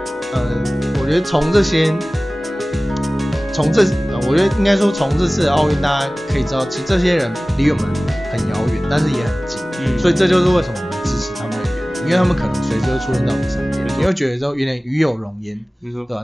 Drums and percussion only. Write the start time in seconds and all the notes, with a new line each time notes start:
0.06 cabasa
0.22 open hi-hat, cabasa
0.35 kick, open hi-hat, cabasa
0.65 cabasa
0.82 open hi-hat, cabasa
0.95 kick, snare, open hi-hat, cabasa
1.12 open hi-hat
1.25 cabasa
1.42 open hi-hat, cabasa
1.54 kick, open hi-hat, cabasa
1.84 cabasa
2.01 open hi-hat, cabasa
2.14 kick, open hi-hat, cabasa
2.44 cabasa
2.60 open hi-hat, cabasa
2.73 kick, open hi-hat, cabasa
3.03 cabasa
3.19 open hi-hat, cabasa
3.33 kick, snare, open hi-hat, cabasa
3.49 open hi-hat
3.62 cabasa
3.79 open hi-hat, cabasa
3.92 kick, open hi-hat, cabasa
4.21 cabasa
4.38 open hi-hat, cabasa
4.51 kick, open hi-hat, cabasa
4.81 cabasa
4.97 open hi-hat, cabasa
5.11 kick, open hi-hat, cabasa
5.41 cabasa
5.57 open hi-hat, cabasa
5.70 kick, snare, open hi-hat, cabasa
5.87 open hi-hat
6.00 cabasa
6.17 open hi-hat, cabasa
6.30 kick, open hi-hat, cabasa
6.60 cabasa
6.76 open hi-hat, cabasa
6.89 kick, open hi-hat, cabasa
7.19 cabasa
7.36 open hi-hat, cabasa
7.49 kick, open hi-hat, cabasa
7.78 cabasa
7.95 open hi-hat, cabasa
8.08 kick, snare, open hi-hat, cabasa
8.24 open hi-hat
8.38 cabasa
8.54 open hi-hat, cabasa
8.67 kick, open hi-hat, cabasa
8.98 cabasa
9.14 open hi-hat, cabasa
9.27 kick, open hi-hat, cabasa
9.57 cabasa
9.73 open hi-hat, cabasa
9.86 kick, open hi-hat, cabasa
10.16 cabasa
10.33 open hi-hat, cabasa
10.45 kick, snare, open hi-hat, cabasa
10.63 open hi-hat
10.76 cabasa
10.92 open hi-hat, cabasa
11.05 kick, open hi-hat, cabasa
11.35 cabasa
11.52 open hi-hat, cabasa
11.64 kick, open hi-hat, cabasa
11.95 cabasa
12.11 open hi-hat, cabasa
12.24 kick, open hi-hat, cabasa
12.54 cabasa
12.71 open hi-hat, cabasa
12.83 kick, snare, open hi-hat, cabasa
13.00 open hi-hat
13.13 cabasa
13.30 open hi-hat, cabasa
13.43 kick, open hi-hat, cabasa
13.73 cabasa
13.89 open hi-hat, cabasa
14.02 kick, open hi-hat, cabasa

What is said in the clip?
呃，我觉得从这些。从这，呃，我觉得应该说从这次的奥运，大家可以知道，其实这些人离我们很遥远，但是也很近。嗯，所以这就是为什么我们支持他们的原因，因为他们可能随时会出现在我们身边，你会觉得说有点与有荣焉，对吧？